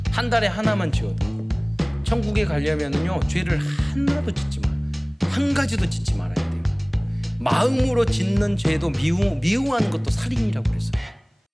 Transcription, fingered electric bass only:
0, 0, Header, 1, 2, 480
1, 0, Start_track
1, 0, Key_signature, 2, "major"
1, 0, Tempo, 572519
1, 55, Time_signature, 4, 2, 24, 8
1, 9611, End_track
2, 0, Start_track
2, 0, Title_t, "Fingered electric bass"
2, 0, Program_c, 0, 33
2, 60, Note_on_c, 0, 33, 83
2, 442, Note_off_c, 0, 33, 0
2, 542, Note_on_c, 0, 45, 80
2, 732, Note_off_c, 0, 45, 0
2, 783, Note_on_c, 0, 33, 75
2, 1017, Note_on_c, 0, 45, 90
2, 1030, Note_off_c, 0, 33, 0
2, 1266, Note_on_c, 0, 33, 78
2, 1279, Note_off_c, 0, 45, 0
2, 1454, Note_off_c, 0, 33, 0
2, 1502, Note_on_c, 0, 37, 79
2, 1691, Note_off_c, 0, 37, 0
2, 1743, Note_on_c, 0, 37, 79
2, 1932, Note_off_c, 0, 37, 0
2, 1979, Note_on_c, 0, 38, 86
2, 2362, Note_off_c, 0, 38, 0
2, 2453, Note_on_c, 0, 40, 85
2, 2646, Note_off_c, 0, 40, 0
2, 2700, Note_on_c, 0, 38, 81
2, 2890, Note_off_c, 0, 38, 0
2, 2933, Note_on_c, 0, 50, 89
2, 3126, Note_off_c, 0, 50, 0
2, 3177, Note_on_c, 0, 38, 97
2, 3368, Note_off_c, 0, 38, 0
2, 3412, Note_on_c, 0, 40, 77
2, 3605, Note_off_c, 0, 40, 0
2, 3655, Note_on_c, 0, 37, 73
2, 3847, Note_off_c, 0, 37, 0
2, 3892, Note_on_c, 0, 38, 93
2, 4278, Note_off_c, 0, 38, 0
2, 4373, Note_on_c, 0, 42, 81
2, 4566, Note_off_c, 0, 42, 0
2, 4616, Note_on_c, 0, 30, 79
2, 4808, Note_off_c, 0, 30, 0
2, 4851, Note_on_c, 0, 33, 79
2, 5045, Note_off_c, 0, 33, 0
2, 5099, Note_on_c, 0, 33, 81
2, 5290, Note_off_c, 0, 33, 0
2, 5340, Note_on_c, 0, 40, 91
2, 5531, Note_off_c, 0, 40, 0
2, 5577, Note_on_c, 0, 31, 77
2, 5769, Note_off_c, 0, 31, 0
2, 5817, Note_on_c, 0, 33, 86
2, 6201, Note_off_c, 0, 33, 0
2, 6295, Note_on_c, 0, 45, 78
2, 6487, Note_off_c, 0, 45, 0
2, 6537, Note_on_c, 0, 33, 74
2, 6729, Note_off_c, 0, 33, 0
2, 6774, Note_on_c, 0, 45, 99
2, 7017, Note_on_c, 0, 33, 94
2, 7029, Note_off_c, 0, 45, 0
2, 7209, Note_off_c, 0, 33, 0
2, 7253, Note_on_c, 0, 37, 93
2, 7447, Note_off_c, 0, 37, 0
2, 7496, Note_on_c, 0, 31, 74
2, 7735, Note_off_c, 0, 31, 0
2, 7735, Note_on_c, 0, 33, 99
2, 8119, Note_off_c, 0, 33, 0
2, 8212, Note_on_c, 0, 45, 83
2, 8406, Note_off_c, 0, 45, 0
2, 8454, Note_on_c, 0, 33, 76
2, 8647, Note_off_c, 0, 33, 0
2, 8686, Note_on_c, 0, 45, 91
2, 8883, Note_off_c, 0, 45, 0
2, 8934, Note_on_c, 0, 33, 81
2, 9127, Note_off_c, 0, 33, 0
2, 9611, End_track
0, 0, End_of_file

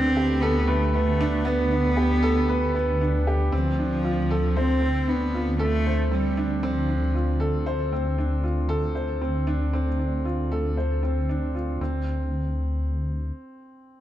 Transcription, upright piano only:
0, 0, Header, 1, 2, 480
1, 0, Start_track
1, 0, Tempo, 517241
1, 1351, Time_signature, 4, 2, 24, 8
1, 12994, End_track
2, 0, Start_track
2, 0, Title_t, "Upright piano"
2, 0, Program_c, 0, 0
2, 0, Control_c, 0, 64, 127
2, 0, Note_on_c, 0, 59, 73
2, 0, Note_on_c, 0, 62, 77
2, 0, Note_on_c, 0, 67, 71
2, 0, Note_on_c, 0, 69, 105
2, 0, Note_on_c, 0, 71, 77
2, 141, Note_off_c, 0, 62, 0
2, 155, Note_off_c, 0, 67, 0
2, 155, Note_on_c, 0, 67, 75
2, 381, Note_off_c, 0, 67, 0
2, 392, Note_off_c, 0, 69, 0
2, 392, Note_on_c, 0, 69, 94
2, 620, Note_off_c, 0, 69, 0
2, 631, Note_off_c, 0, 71, 0
2, 631, Note_on_c, 0, 71, 74
2, 859, Note_off_c, 0, 71, 0
2, 874, Note_off_c, 0, 59, 0
2, 874, Note_on_c, 0, 59, 78
2, 1100, Note_off_c, 0, 59, 0
2, 1120, Note_on_c, 0, 62, 109
2, 1344, Note_off_c, 0, 62, 0
2, 1345, Note_on_c, 0, 59, 102
2, 1485, Note_off_c, 0, 59, 0
2, 1595, Note_on_c, 0, 62, 71
2, 1821, Note_off_c, 0, 62, 0
2, 1827, Note_on_c, 0, 67, 76
2, 2057, Note_off_c, 0, 67, 0
2, 2067, Note_on_c, 0, 69, 96
2, 2297, Note_off_c, 0, 69, 0
2, 2312, Note_on_c, 0, 71, 82
2, 2540, Note_off_c, 0, 71, 0
2, 2552, Note_on_c, 0, 59, 74
2, 2780, Note_off_c, 0, 59, 0
2, 2795, Note_on_c, 0, 62, 73
2, 3021, Note_off_c, 0, 62, 0
2, 3036, Note_on_c, 0, 67, 73
2, 3262, Note_off_c, 0, 67, 0
2, 3270, Note_on_c, 0, 60, 84
2, 3284, Control_c, 0, 64, 0
2, 3407, Note_off_c, 0, 60, 0
2, 3418, Control_c, 0, 64, 127
2, 3515, Note_on_c, 0, 62, 65
2, 3741, Note_off_c, 0, 62, 0
2, 3755, Note_on_c, 0, 65, 74
2, 3981, Note_off_c, 0, 65, 0
2, 3997, Note_on_c, 0, 69, 84
2, 4222, Note_off_c, 0, 69, 0
2, 4237, Note_on_c, 0, 72, 75
2, 4462, Note_off_c, 0, 72, 0
2, 4472, Note_on_c, 0, 60, 68
2, 4700, Note_off_c, 0, 60, 0
2, 4713, Note_on_c, 0, 62, 63
2, 4940, Note_off_c, 0, 62, 0
2, 4958, Note_on_c, 0, 65, 67
2, 5183, Note_off_c, 0, 65, 0
2, 5191, Note_on_c, 0, 69, 89
2, 5419, Note_off_c, 0, 69, 0
2, 5441, Note_on_c, 0, 72, 68
2, 5664, Note_off_c, 0, 72, 0
2, 5674, Note_on_c, 0, 60, 69
2, 5901, Note_off_c, 0, 60, 0
2, 5915, Note_on_c, 0, 62, 82
2, 6141, Note_off_c, 0, 62, 0
2, 6153, Note_on_c, 0, 60, 92
2, 6289, Note_off_c, 0, 60, 0
2, 6393, Note_on_c, 0, 62, 62
2, 6620, Note_off_c, 0, 62, 0
2, 6633, Note_on_c, 0, 65, 62
2, 6860, Note_off_c, 0, 65, 0
2, 6866, Note_on_c, 0, 69, 83
2, 7097, Note_off_c, 0, 69, 0
2, 7112, Note_on_c, 0, 72, 73
2, 7339, Note_off_c, 0, 72, 0
2, 7355, Note_on_c, 0, 60, 62
2, 7581, Note_off_c, 0, 60, 0
2, 7595, Note_on_c, 0, 62, 67
2, 7821, Note_off_c, 0, 62, 0
2, 7829, Note_on_c, 0, 65, 65
2, 8058, Note_off_c, 0, 65, 0
2, 8063, Note_on_c, 0, 69, 85
2, 8295, Note_off_c, 0, 69, 0
2, 8308, Note_on_c, 0, 72, 64
2, 8538, Note_off_c, 0, 72, 0
2, 8552, Note_on_c, 0, 60, 63
2, 8779, Note_off_c, 0, 60, 0
2, 8789, Note_on_c, 0, 62, 85
2, 9018, Note_off_c, 0, 62, 0
2, 9033, Note_on_c, 0, 60, 74
2, 9169, Note_off_c, 0, 60, 0
2, 9274, Note_on_c, 0, 62, 55
2, 9500, Note_off_c, 0, 62, 0
2, 9515, Note_on_c, 0, 65, 63
2, 9741, Note_off_c, 0, 65, 0
2, 9759, Note_on_c, 0, 69, 76
2, 9983, Note_off_c, 0, 69, 0
2, 9997, Note_on_c, 0, 72, 62
2, 10222, Note_off_c, 0, 72, 0
2, 10235, Note_on_c, 0, 60, 59
2, 10461, Note_off_c, 0, 60, 0
2, 10480, Note_on_c, 0, 62, 61
2, 10704, Note_off_c, 0, 62, 0
2, 10717, Note_on_c, 0, 65, 57
2, 10942, Note_off_c, 0, 65, 0
2, 10962, Note_on_c, 0, 60, 69
2, 10964, Control_c, 0, 64, 0
2, 11130, Control_c, 0, 64, 127
2, 11180, Note_off_c, 0, 60, 0
2, 12994, End_track
0, 0, End_of_file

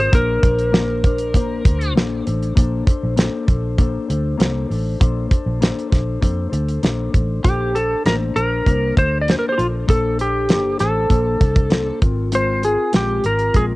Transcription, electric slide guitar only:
0, 0, Header, 1, 2, 480
1, 0, Start_track
1, 0, Key_signature, -2, "major"
1, 0, Tempo, 610376
1, 103, Time_signature, 4, 2, 24, 8
1, 10819, End_track
2, 0, Start_track
2, 0, Title_t, "Electric slide guitar"
2, 0, Program_c, 0, 29
2, 0, Note_on_c, 0, 72, 91
2, 113, Note_off_c, 0, 72, 0
2, 115, Note_on_c, 0, 70, 102
2, 1515, Note_off_c, 0, 70, 0
2, 5854, Note_on_c, 0, 67, 83
2, 6095, Note_on_c, 0, 69, 82
2, 6103, Note_off_c, 0, 67, 0
2, 6336, Note_off_c, 0, 69, 0
2, 6339, Note_on_c, 0, 70, 92
2, 6403, Note_off_c, 0, 70, 0
2, 6573, Note_on_c, 0, 70, 88
2, 7061, Note_off_c, 0, 70, 0
2, 7064, Note_on_c, 0, 72, 94
2, 7243, Note_off_c, 0, 72, 0
2, 7246, Note_on_c, 0, 74, 77
2, 7318, Note_on_c, 0, 72, 83
2, 7320, Note_off_c, 0, 74, 0
2, 7378, Note_off_c, 0, 72, 0
2, 7381, Note_on_c, 0, 70, 80
2, 7459, Note_off_c, 0, 70, 0
2, 7462, Note_on_c, 0, 72, 94
2, 7489, Note_on_c, 0, 67, 58
2, 7528, Note_off_c, 0, 67, 0
2, 7531, Note_on_c, 0, 65, 73
2, 7535, Note_off_c, 0, 72, 0
2, 7597, Note_off_c, 0, 65, 0
2, 7784, Note_on_c, 0, 69, 94
2, 8004, Note_off_c, 0, 69, 0
2, 8030, Note_on_c, 0, 67, 87
2, 8493, Note_off_c, 0, 67, 0
2, 8496, Note_on_c, 0, 69, 80
2, 9426, Note_off_c, 0, 69, 0
2, 9712, Note_on_c, 0, 72, 88
2, 9929, Note_off_c, 0, 72, 0
2, 9945, Note_on_c, 0, 68, 73
2, 10189, Note_off_c, 0, 68, 0
2, 10193, Note_on_c, 0, 67, 82
2, 10410, Note_off_c, 0, 67, 0
2, 10427, Note_on_c, 0, 70, 76
2, 10666, Note_on_c, 0, 68, 92
2, 10670, Note_off_c, 0, 70, 0
2, 10730, Note_off_c, 0, 68, 0
2, 10819, End_track
0, 0, End_of_file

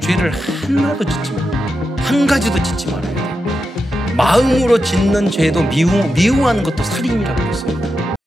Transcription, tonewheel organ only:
0, 0, Header, 1, 2, 480
1, 0, Start_track
1, 0, Key_signature, -4, "minor"
1, 0, Tempo, 599401
1, 142, Time_signature, 4, 2, 24, 8
1, 6532, End_track
2, 0, Start_track
2, 0, Title_t, "Tonewheel organ"
2, 0, Program_c, 0, 16
2, 128, Note_on_c, 0, 55, 58
2, 132, Note_on_c, 0, 58, 52
2, 141, Note_on_c, 0, 60, 69
2, 455, Note_off_c, 0, 55, 0
2, 457, Note_off_c, 0, 58, 0
2, 461, Note_off_c, 0, 60, 0
2, 595, Note_on_c, 0, 67, 68
2, 624, Note_off_c, 0, 67, 0
2, 624, Note_on_c, 0, 63, 87
2, 633, Note_on_c, 0, 68, 102
2, 847, Note_off_c, 0, 63, 0
2, 861, Note_off_c, 0, 68, 0
2, 873, Note_on_c, 0, 63, 78
2, 884, Note_on_c, 0, 68, 93
2, 1092, Note_off_c, 0, 63, 0
2, 1107, Note_off_c, 0, 68, 0
2, 1118, Note_on_c, 0, 63, 90
2, 1122, Note_on_c, 0, 68, 101
2, 1334, Note_off_c, 0, 63, 0
2, 1346, Note_off_c, 0, 68, 0
2, 1355, Note_on_c, 0, 60, 90
2, 1356, Note_on_c, 0, 65, 95
2, 1573, Note_off_c, 0, 60, 0
2, 1583, Note_off_c, 0, 65, 0
2, 1593, Note_on_c, 0, 60, 87
2, 1594, Note_on_c, 0, 65, 94
2, 1812, Note_off_c, 0, 60, 0
2, 1822, Note_off_c, 0, 65, 0
2, 1832, Note_on_c, 0, 60, 90
2, 1843, Note_on_c, 0, 65, 98
2, 2051, Note_off_c, 0, 60, 0
2, 2066, Note_off_c, 0, 65, 0
2, 2086, Note_on_c, 0, 60, 89
2, 2086, Note_on_c, 0, 65, 103
2, 2294, Note_on_c, 0, 55, 57
2, 2299, Note_on_c, 0, 63, 64
2, 2300, Note_on_c, 0, 56, 56
2, 2619, Note_off_c, 0, 55, 0
2, 2621, Note_off_c, 0, 63, 0
2, 2622, Note_off_c, 0, 56, 0
2, 3003, Note_off_c, 0, 60, 0
2, 3007, Note_off_c, 0, 65, 0
2, 3241, Note_on_c, 0, 69, 89
2, 3269, Note_off_c, 0, 69, 0
2, 3284, Note_on_c, 0, 70, 121
2, 3387, Note_off_c, 0, 70, 0
2, 3392, Note_on_c, 0, 68, 95
2, 3500, Note_off_c, 0, 68, 0
2, 3511, Note_on_c, 0, 70, 105
2, 3608, Note_on_c, 0, 69, 70
2, 3620, Note_off_c, 0, 70, 0
2, 3634, Note_off_c, 0, 69, 0
2, 3641, Note_on_c, 0, 70, 100
2, 3745, Note_off_c, 0, 70, 0
2, 3765, Note_on_c, 0, 68, 92
2, 3868, Note_off_c, 0, 68, 0
2, 3879, Note_on_c, 0, 70, 93
2, 3983, Note_on_c, 0, 55, 61
2, 3984, Note_off_c, 0, 70, 0
2, 3991, Note_on_c, 0, 56, 52
2, 3992, Note_on_c, 0, 63, 69
2, 3993, Note_on_c, 0, 60, 93
2, 4001, Note_on_c, 0, 65, 99
2, 4437, Note_off_c, 0, 60, 0
2, 4458, Note_off_c, 0, 65, 0
2, 4672, Note_off_c, 0, 55, 0
2, 4675, Note_off_c, 0, 56, 0
2, 4676, Note_off_c, 0, 63, 0
2, 4711, Note_on_c, 0, 55, 55
2, 4712, Note_on_c, 0, 56, 52
2, 4718, Note_on_c, 0, 63, 57
2, 4921, Note_on_c, 0, 71, 78
2, 4924, Note_off_c, 0, 55, 0
2, 4925, Note_off_c, 0, 56, 0
2, 4928, Note_off_c, 0, 63, 0
2, 4949, Note_off_c, 0, 71, 0
2, 4961, Note_on_c, 0, 67, 97
2, 4964, Note_on_c, 0, 72, 102
2, 5176, Note_off_c, 0, 67, 0
2, 5187, Note_off_c, 0, 72, 0
2, 5193, Note_on_c, 0, 67, 85
2, 5207, Note_on_c, 0, 72, 94
2, 5412, Note_off_c, 0, 67, 0
2, 5425, Note_off_c, 0, 72, 0
2, 5434, Note_on_c, 0, 72, 111
2, 5437, Note_on_c, 0, 67, 101
2, 5654, Note_off_c, 0, 67, 0
2, 5662, Note_off_c, 0, 72, 0
2, 5672, Note_on_c, 0, 65, 87
2, 5681, Note_on_c, 0, 70, 96
2, 5891, Note_off_c, 0, 65, 0
2, 5905, Note_off_c, 0, 70, 0
2, 5914, Note_on_c, 0, 58, 54
2, 5917, Note_on_c, 0, 67, 58
2, 5921, Note_on_c, 0, 60, 69
2, 5923, Note_on_c, 0, 65, 86
2, 5926, Note_on_c, 0, 70, 99
2, 6137, Note_off_c, 0, 65, 0
2, 6147, Note_off_c, 0, 70, 0
2, 6156, Note_on_c, 0, 70, 92
2, 6157, Note_on_c, 0, 65, 81
2, 6374, Note_off_c, 0, 65, 0
2, 6383, Note_off_c, 0, 70, 0
2, 6389, Note_on_c, 0, 68, 105
2, 6532, Note_off_c, 0, 58, 0
2, 6532, Note_off_c, 0, 60, 0
2, 6532, Note_off_c, 0, 67, 0
2, 6532, Note_off_c, 0, 68, 0
2, 6532, End_track
0, 0, End_of_file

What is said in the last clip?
죄를 하나도 짓지 마. 한 가지도 짓지 말아야 돼요. 마음으로 짓는 죄도 미우, 미워하는 것도 살인이라고 그랬어요.